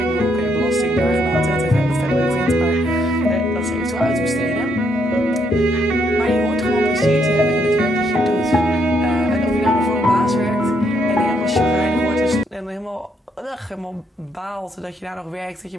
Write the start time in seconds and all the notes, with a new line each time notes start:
Already playing: D#2 B3 F#4 C#5
0.03 B4
0.19 A3 G#4 B4 B5
0.42 D#5
0.57 B3 B4
0.79 F#5
0.96 D#2 F#4 B4 C#5
1.17 F#5
1.33 D#3 D#5 B5
1.54 B4
1.71 C#3 D#4
1.90 B5
2.09 B3 F#4 B4 C#5
2.29 B5
2.47 E2 E4 G#4 B4
2.85 B3 E4 D#5
3.05 E4
3.23 A3 B3 D#5
3.43 G#4
3.62 B3 E4
3.80 B4
4.00 B2 C#4 E4 E5
4.18 B4
4.37 B3 D#5
4.56 E4
4.76 A3 B3
4.94 D#5
5.12 B3 E4 C#5
5.32 D#5
5.51 D#2 G#4
5.89 B3 F#4 F#5
6.07 G#4
6.26 A3 D#4 B4 F#5
6.46 B4
6.63 B3 F#4 G#4
6.84 D#5
7.01 D#3 G#4 C#5
7.21 D#5
7.39 B3 D#5 F#5
7.58 G#4
7.78 A3 F#4
7.96 F#5
8.14 B3 D#4 G#4 F#5
8.34 F#5
8.52 E2 E4 G#5
8.90 B3 D#5
9.09 E4
9.27 A3 C#4 D#5
9.46 G#4
9.65 B3 E4 A5
9.83 B4
10.03 B2 G#3 E4 B5
10.23 B4
10.40 B3 D#5
10.60 E4
10.81 A3 C#4
10.98 D#5
11.17 B3 E4 G#5
11.37 D#5
11.55 D#2 D#4 B4 F#5
11.93 B3 B5
12.12 B4
12.32 A3 C#4 B5